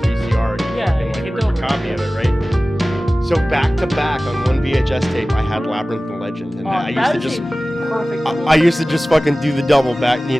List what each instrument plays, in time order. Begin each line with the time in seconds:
0.01 fingered electric bass A#1, clean electric guitar A#2 F3, tine electric piano G3 C#4, electric slide guitar C#5, kick, closed hi-hat
0.05 clean electric guitar A#3 C#4 G4, tine electric piano F4 A#4
0.20 snare
0.31 fingered electric bass A#1, electric slide guitar C5, kick, closed hi-hat
0.59 electric slide guitar C#5, snare, closed hi-hat
0.87 fingered electric bass C2, kick, closed hi-hat
1.12 clean electric guitar A#2 F3 A#3 C#4 G4, tine electric piano G3 C#4 F4, closed hi-hat
1.16 tine electric piano A#4
1.39 fingered electric bass A#1, clean electric guitar A#3 C#4 G4, kick, closed hi-hat
1.56 closed hi-hat
1.69 fingered electric bass A1, electric slide guitar F4, snare, closed hi-hat
1.97 fingered electric bass G1, electric slide guitar A4, open hi-hat
2.22 fingered electric bass G1, clean electric guitar G2 D3 F3, tine electric piano G3 D4, electric slide guitar A4, kick, closed hi-hat
2.26 clean electric guitar A#3 D4, tine electric piano F4 A#4
2.41 snare
2.52 fingered electric bass G1, electric slide guitar G4, kick, closed hi-hat
2.80 electric slide guitar F4, snare, closed hi-hat
3.08 fingered electric bass F1, kick, closed hi-hat
3.34 fingered electric bass A1, clean electric guitar G2 D3 F3, tine electric piano G3 D4 F4 C5, electric slide guitar G4, kick, closed hi-hat
3.38 clean electric guitar A#3 D4
3.63 fingered electric bass A#1, kick, closed hi-hat
3.78 electric slide guitar F4, closed hi-hat
3.90 fingered electric bass A1, electric slide guitar G4, snare, closed hi-hat
4.19 fingered electric bass G1, open hi-hat
4.34 electric slide guitar G4
4.45 fingered electric bass F1, clean electric guitar F2 C3 D#3, tine electric piano G3 D4 D#4 G#4, electric slide guitar F4, kick, closed hi-hat
4.50 clean electric guitar A3 D4
4.55 tine electric piano A4
4.73 fingered electric bass F1, electric slide guitar A4, kick, closed hi-hat
5.02 snare, closed hi-hat
5.29 fingered electric bass G1, electric slide guitar G4, kick, closed hi-hat
5.55 clean electric guitar A#2 F3, tine electric piano F3 A#3 D4 A4, electric slide guitar D4
5.60 clean electric guitar A3 D4
6.66 clean electric guitar F2 C3 D#3, string machine F5 A#5 D#6
6.71 clean electric guitar A#3 C4
6.97 electric slide guitar F4
7.52 electric slide guitar A#4
7.77 clean electric guitar C3 D#3 A#3 C4
8.31 clean electric guitar C3 D#3 A#3 C4
8.61 electric slide guitar C5
8.86 clean electric guitar F2 C3 D#3 A#3 C4
8.90 electric slide guitar C5
9.69 clean electric guitar D#3 A#3 C4
9.96 clean electric guitar C3 D#3 A#3 C4